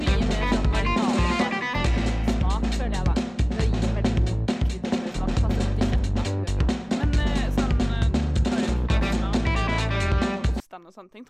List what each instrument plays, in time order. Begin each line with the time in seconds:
0.07 analog synth bass G1, overdriven electric guitar G3, kick, closed hi-hat
0.21 snare
0.30 snare, closed hi-hat
0.42 overdriven electric guitar B3
0.52 snare, closed hi-hat
0.65 kick
0.74 overdriven electric guitar G3, closed hi-hat
0.86 overdriven electric guitar F4
0.96 snare, closed hi-hat
1.02 snare, closed hi-hat
1.08 snare, closed hi-hat
1.13 snare, closed hi-hat
1.18 overdriven electric guitar F3, kick, open hi-hat
1.30 overdriven electric guitar F4, snare
1.39 overdriven electric guitar B3, snare, closed hi-hat
1.52 overdriven electric guitar G4, snare
1.62 overdriven electric guitar B3
1.75 analog synth bass F1, overdriven electric guitar D4
1.84 analog synth bass A1, kick, closed hi-hat, crash
1.97 snare
2.06 snare, closed hi-hat
2.28 snare, closed hi-hat
2.41 kick
2.50 closed hi-hat
2.63 snare
2.72 closed hi-hat
2.94 analog synth bass E1, closed hi-hat
3.06 kick
3.16 snare, closed hi-hat
3.39 kick, closed hi-hat
3.50 snare
3.59 analog synth bass A1, kick, closed hi-hat
3.73 snare
3.82 snare, closed hi-hat
4.04 snare, closed hi-hat
4.17 kick
4.26 closed hi-hat
4.48 snare, closed hi-hat
4.61 kick
4.70 closed hi-hat
4.84 snare
4.92 snare, closed hi-hat
5.06 snare
5.14 analog synth bass E1, closed hi-hat
5.27 snare
5.37 analog synth bass G1, kick, closed hi-hat
5.49 snare
5.60 snare, closed hi-hat
5.81 snare, closed hi-hat
5.93 kick
6.04 closed hi-hat
6.16 snare
6.25 analog synth bass G2, closed hi-hat
6.47 analog synth bass G1, closed hi-hat
6.60 kick
6.69 snare, closed hi-hat
6.91 snare, closed hi-hat
7.03 kick
7.13 analog synth bass G1, kick, closed hi-hat
7.25 snare
7.35 snare, closed hi-hat
7.58 snare, closed hi-hat
7.71 kick
7.80 snare, closed hi-hat
8.02 analog synth bass D2, kick, closed hi-hat
8.14 snare, closed hi-hat
8.35 kick, closed hi-hat
8.45 snare, closed hi-hat
8.51 snare, closed hi-hat
8.58 snare, closed hi-hat
8.63 snare, closed hi-hat
8.68 analog synth bass B1, snare, closed hi-hat
8.90 analog synth bass A1, overdriven electric guitar A3, kick, closed hi-hat
9.02 overdriven electric guitar G3, snare
9.12 snare, closed hi-hat
9.33 snare, closed hi-hat
9.46 overdriven electric guitar E4, kick
9.56 overdriven electric guitar G4, closed hi-hat
9.68 overdriven electric guitar E4, snare
9.78 overdriven electric guitar A3, closed hi-hat
9.91 overdriven electric guitar G3
10.00 analog synth bass E1, closed hi-hat
10.12 kick
10.22 snare, closed hi-hat
10.44 kick, closed hi-hat
10.56 snare